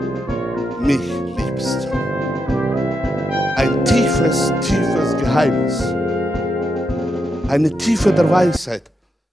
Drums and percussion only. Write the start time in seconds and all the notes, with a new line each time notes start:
0.01 snare
0.15 snare
0.29 concert bass drum, snare
0.57 snare
0.70 snare
0.84 concert bass drum, snare
0.97 snare
1.11 snare
1.38 concert bass drum, snare
1.66 snare
1.93 concert bass drum, snare
2.21 snare
2.34 snare
2.48 concert bass drum, snare
2.76 snare
2.90 snare
3.03 concert bass drum, snare
3.17 snare
3.31 snare
3.59 concert bass drum, snare, crash
3.86 snare
4.14 concert bass drum, snare
4.41 snare
4.55 snare
4.70 concert bass drum, snare
4.97 snare
5.10 snare
5.24 concert bass drum, snare
5.38 snare
5.52 snare
5.79 concert bass drum, snare
6.07 snare
6.34 concert bass drum, snare
6.61 snare
6.75 snare
6.89 concert bass drum, snare
7.44 concert bass drum, snare
8.00 concert bass drum, crash
8.27 snare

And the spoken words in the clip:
mich liebst. Ein tiefes, tiefes Geheimnis eine Tiefe der Weisheit.